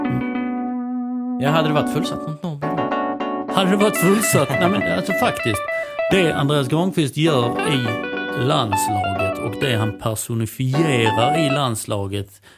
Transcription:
<<
  \new Staff \with { instrumentName = "Lead electric guitar" } { \time 4/4 \key b \minor \tempo 4 = 104 b16 b16 b2. r8 | r2 r8 d''16 e''16 d''16 e''16 d''16 e''16 | d''16 e''16 d''16 e''16 d''16 e''16 d''16 e''16 d''16 e''16 fis''8 r4 | r4 a'16 b'16 d''16 b'16 b'8 r8 a''16 fis''16 eis''16 e''16 |
d''16 b'16 b'8 r2 a''16 fis''16 e''16 e''16 | }
  \new Staff \with { instrumentName = "Tine electric piano" } { \time 4/4 \key b \minor << { r2. fis''8 d''8 | r1 | r1 | r1 |
r1 | } \\ { <b, a cis' d' fis'>4 r4. <b, a cis' d' fis'>4~ <b, a cis' d' fis'>16 r16 | r8 <b, a cis' d' fis'>16 <b, a cis' d' fis'>16 <b, a cis' d' fis'>16 r16 <b, a cis' d' fis'>16 r16 <b, a cis' d' fis'>16 <b, a cis' d' fis'>4 r8 <b, a cis' d' fis'>16~ | <b, a cis' d' fis'>4 r4. <b, a cis' d' fis'>4~ <b, a cis' d' fis'>16 r16 | r8 <e, g b d' fis'>16 <e, g b d' fis'>16 <e, g b d' fis'>16 r16 <e, g b d' fis'>16 r16 <e, g b d' fis'>16 <e, g b d' fis'>4 r8 <e, g b d' fis'>16~ |
<e, g b d' fis'>4 r4. <e, g b d' fis'>4~ <e, g b d' fis'>16 r16 | } >> }
>>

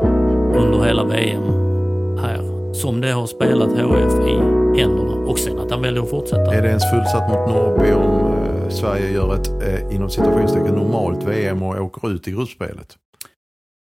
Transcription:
<<
  \new Staff \with { instrumentName = "Felt piano" } { \time 4/4 \key b \mixolydian \tempo 4 = 62 <cis'' e''>16 r2. r8. | r2 r8 dis''8 fis''16 <dis'' fis'' gis''>16 <b' dis''>16 <gis' b'>16~ | <gis' b'>16 r2. r8. | }
  \new Staff \with { instrumentName = "Felt piano" } { \time 4/4 \key b \mixolydian <fis a b dis' a'>8 <fis a b dis' b'>2 r4 <fis a b dis' a'>8 | <fis a b dis' b'>8 <fis a b dis' fis'>2 r4. | <fis a cis' e' gis'>2 r8 <fis a cis' e' gis'>4. | }
  \new Staff \with { instrumentName = "808-style bass" } { \clef bass \time 4/4 \key b \mixolydian b,,4 r8 fis,4. r4 | b,,2 a,,16 b,,16 fis,4. | fis,,8. fis,16. fis,,16. fis,,4~ fis,,16 cis4~ cis16 | }
>>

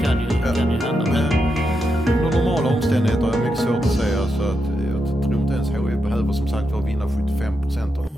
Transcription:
<<
  \new Staff \with { instrumentName = "Tine electric piano" } { \time 4/4 \key des \mixolydian \tempo 4 = 119 << { r1 | r2 r8 bes''16 aes''16 ees''8 r8 | r1 | r1 | } \\ { <ees' f' ges'>8 <ees' f' aes'>8 <ees' f' aes'>8 <ees' f' ges'>8 <ees' f' ges'>8 <ees' f' ges'>8 <ees' f' ges'>8 <ees' f' ges'>8 | <ces' aes' bes'>8 <ces' aes' bes'>8 <ces' aes' bes'>8 <ces' aes' bes'>8 <ces' aes' bes'>8 <ces' aes' bes'>8 <ces' aes' bes'>8 <des' f' aes'>8~ | <des' f' aes'>1~ | <des' f' aes'>1 | } >> }
  \new Staff \with { instrumentName = "Synth pluck" } { \time 4/4 \key des \mixolydian f'''16 r8 f'''16 ges16 ees16 f'''16 ges16 ees16 f'''16 ges16 ees16 r16 ges16 ees16 f'''16 | bes16 ees16 aes'''16 bes16 ees16 aes'''16 bes16 r8 bes16 ees16 aes'''16 bes16 ees16 <f aes des' aes'>8~ | <f aes des' aes'>1~ | <f aes des' aes'>1 | }
  \new Staff \with { instrumentName = "String machine" } { \clef bass \time 4/4 \key des \mixolydian << { <ees ges f''>1 | <ces aes ees'>2.~ <ces aes ees'>8 <des f aes f'>8~ | <des f aes f'>1~ | <des f aes f'>1 | } \\ { bes1~ | bes2.~ bes8 r8 | r1 | r1 | } >> }
  \new Staff \with { instrumentName = "Analog synth bass" } { \clef bass \time 4/4 \key des \mixolydian ees,8 r16 ees,16 ees,8 ees8 ees,8 ees,8 ees,8 ees,8 | aes,,8 r16 aes,,16 aes,,8 aes,8 aes,,8 aes,,8 aes,,8 des,8~ | des,1~ | des,1 | }
  \new DrumStaff \with { instrumentName = "Drums" } \drummode { \time 4/4 <hh bd>8 <hh bd>8 hh8 hh8 hh8 <hh bd>8 hh8 hh8 | <hh bd>8 <hh bd>8 hh16 toml16 hh8 <hh bd>8 hh8 hh8 <cymc bd>8 | r4 r4 r4 r4 | r4 r4 r4 r4 | }
>>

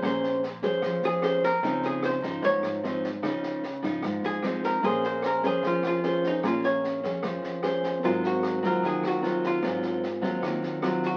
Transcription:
<<
  \new Staff \with { instrumentName = "Tine electric piano" } { \time 4/4 \key bes \minor \tempo 4 = 150 r1 | r1 | r1 | <des' bes' aes'' c'''>1~ |
<des' bes' aes'' c'''>1 | <c' bes' f''>1~ | <c' bes' f''>1 | }
  \new Staff \with { instrumentName = "Hollow-body jazz guitar" } { \time 4/4 \key bes \minor c''2~ c''8 aes'4 bes'8~ | bes'8 aes'8 c''4 des''2~ | des''2~ des''8 aes'4 bes'8 | aes'8 c''8 bes'8 aes'8 f'8 f'4 ees'8 |
f'8 des''2. r8 | f'8 ges'4 bes'8 aes'8 ges'4 f'8~ | f'2~ f'8 r4 ges'8 | }
  \new Staff \with { instrumentName = "Nylon-string guitar" } { \time 4/4 \key bes \minor << { <des' aes' c''>4 r8 <des' aes' c''>4. <des' aes' c''>8 r8 | <f c' ees'>4. <f ees'>4. <f c' ees'>8 r8 | <f ees'>4 r8 <f ees'>4. <f c' ees'>4 | <des' aes' c''>4. <des' aes' c''>4. <des' aes' c''>4 |
<des' aes'>4. <des' aes'>4. <des' aes' c''>4 | <ges c'>4. <ges c' f'>4. <ges c' f'>4 | <ges c' f'>4 r8 <ges c' f'>4. <ges c' f'>4 | } \\ { bes2 f2 | des2 aes,2 | des2 aes,2 | bes2 f2 |
bes2 f2 | aes,2 ees2 | aes,2 ees2 | } >> }
  \new Staff \with { instrumentName = "Upright bass" } { \clef bass \time 4/4 \key bes \minor bes,,4. f,8 f,8 f,4. | des,4. aes,,8 aes,,8 aes,,4. | des,4. aes,,8 aes,,8 aes,,4. | bes,,4. f,8 f,8 f,4. |
bes,,4. f,8 f,8 f,4. | aes,,4. ees,8 ees,8 ees,4. | aes,,4. ees,8 ees,8 ees,4. | }
  \new DrumStaff \with { instrumentName = "Drums" } \drummode { \time 4/4 <bd ss sn>8 sn8 sn8 <bd sn>8 <bd ss sn>8 sn8 <ss sn>8 <bd sn>8 | <bd sn>8 sn8 <ss sn>8 <bd sn>8 <bd sn>8 <ss sn>8 sn8 <bd sn>8 | <bd ss sn>8 sn8 sn8 <bd sn>8 <bd ss sn>8 sn8 <ss sn>8 <bd sn>8 | <bd sn>8 sn8 <ss sn>8 <bd sn>8 <bd sn>8 <ss sn>8 sn8 <bd sn>8 |
<bd ss sn>8 sn8 sn8 <bd sn>8 <bd ss sn>8 sn8 <ss sn>8 <bd sn>8 | <bd sn>8 sn8 <ss sn>8 <bd sn>8 <bd sn>8 <ss sn>8 sn8 <bd sn>8 | <bd ss sn>8 sn8 sn8 <bd sn>8 <bd ss sn>8 sn8 <ss sn>8 <bd sn>8 | }
>>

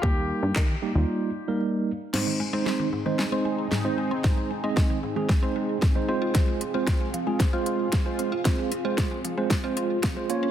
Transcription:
<<
  \new Staff \with { instrumentName = "Grand piano" } { \time 4/4 \key aes \major \tempo 4 = 114 g'2. r4 | r1 | r1 | r1 |
r1 | }
  \new Staff \with { instrumentName = "Analog synth pad" } { \time 4/4 \key aes \major << { r1 | <c' aes'>1~ | <c' aes'>1~ | <c' aes'>1~ |
<c' aes'>2.~ <c' aes'>8 <des' bes'>8 | } \\ { r1 | ees'1~ | ees'2.~ ees'8 f'8~ | f'1~ |
f'1 | } >> }
  \new Staff \with { instrumentName = "Tine electric piano" } { \time 4/4 \key aes \major <g bes ees' bes'>4 r8 <g bes ees' g'>16 <g bes ees' f'>8. r16 <g bes ees' bes'>8. r8 | <aes c' ees' c''>8 r16 <aes c' ees' c''>8. r16 <aes c' ees' c''>16 r16 <aes c' ees' c''>8. r16 <aes c' ees' c''>8 r16 | <aes c' ees' c''>8 r16 <aes c' ees' ees''>8. r16 <aes c' ees' aes'>16 r16 <aes c' ees' c''>8. r16 <aes c' ees' c''>16 <aes c' f' c''>8~ | <aes c' f' c''>8 r16 <aes c' f' c''>8. r16 <aes c' f' aes'>16 r16 <aes c' f' c''>8. r16 <aes c' f' c''>8 r16 |
<aes c' f' c''>8 r16 <aes c' f' c''>8. r16 <aes c' f' c''>16 r16 <aes c' f' c''>8. r16 <aes c' f' c''>16 <bes des' f' des''>8 | }
  \new Staff \with { instrumentName = "Synth arpeggio sound" } { \clef bass \time 4/4 \key aes \major r1 | aes,16 ees16 aes16 c'16 aes16 ees16 aes,16 ees16 aes16 c'16 aes16 r16 aes,16 ees16 aes16 c'16 | aes,16 ees16 aes16 c'16 aes16 ees16 aes,16 ees16 aes16 c'16 aes16 r16 aes,16 ees16 c'16 f'16 | f16 aes16 c'16 f'16 c'16 aes16 f16 aes16 c'16 f'16 c'16 r16 f16 aes16 c'16 f'16 |
f16 aes16 c'16 f'16 c'16 aes16 f16 aes16 c'16 f'16 c'16 r16 f16 aes16 bes16 des'16 | }
  \new Staff \with { instrumentName = "Analog synth bass" } { \clef bass \time 4/4 \key aes \major ees,8. g,16 ees8 r16 ees,16 r2 | r1 | r1 | r1 |
r1 | }
  \new DrumStaff \with { instrumentName = "Drums" } \drummode { \time 4/4 bd4 <hc bd sn>4 r4 r4 | <cymc sn>4 sn4 sn4 sn4 | <bd sn>4 <bd sn>4 <bd sn>4 <bd sn>4 | <hh bd sn>8 hh8 <hh bd sn>8 hh8 <hh bd sn>8 hh8 <hh bd sn>8 hh8 |
<hh bd sn>8 hh8 <hh bd sn>8 hh8 <hh bd sn>8 hh8 <hh bd sn>8 hh8 | }
>>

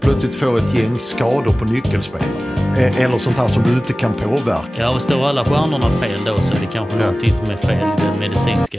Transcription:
<<
  \new Staff \with { instrumentName = "String machine" } { \time 4/4 \key f \dorian \tempo 4 = 83 r1 | r1 | <aes ees'' g'' bes''>1 | }
  \new Staff \with { instrumentName = "Flugelhorn" } { \time 4/4 \key f \dorian r1 | r1 | r2 r8. ees'16 ees'16 r16 bes8 | }
  \new Staff \with { instrumentName = "Electric grand piano" } { \time 4/4 \key f \dorian <f g bes d' g'>4. <f g bes d' f'>4. <f g bes d' bes'>16 r8. | <f g bes d' g'>4. <f g bes d' g'>4 r16 <f g bes d' g'>8. <f g bes d' g'>8 | <f aes bes ees' g'>4. <f aes bes ees' f'>4. <f aes bes ees' aes'>16 r8. | }
  \new Staff \with { instrumentName = "Slap bass" } { \clef bass \time 4/4 \key f \dorian g,,16 r8 g,,16 r4. g,,16 r8. g,,16 g,,16 | r8. g,,16 r2 r8 f,,16 r16 | f,,16 r8 f,,16 r4. f,,16 r8. f,,16 f,,16 | }
  \new DrumStaff \with { instrumentName = "Drums" } \drummode { \time 4/4 <hh bd>16 hh16 hh16 hh16 <hh sn>16 hh16 hh16 hh16 <hh bd>16 hh16 hh16 hh16 <hh sn>16 hh16 hh16 hh16 | hh16 hh16 <hh sn>16 hh16 <hh sn>16 hh16 hh16 hh16 hh16 hh16 hh16 hh16 <hh sn>16 hh16 hh16 hh16 | <cymc hh bd>8 hh8 <hh sn>8 hh8 <hh bd>16 hh16 hh8 <hh sn>8 hh8 | }
>>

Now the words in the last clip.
plötsligt får ett gäng skador på nyckelspelare. Eh, Eller sånt här som du inte kan påverka. Ja, och står alla stjärnorna fel då så är det kanske Ja. någonting som är fel i det medicinska.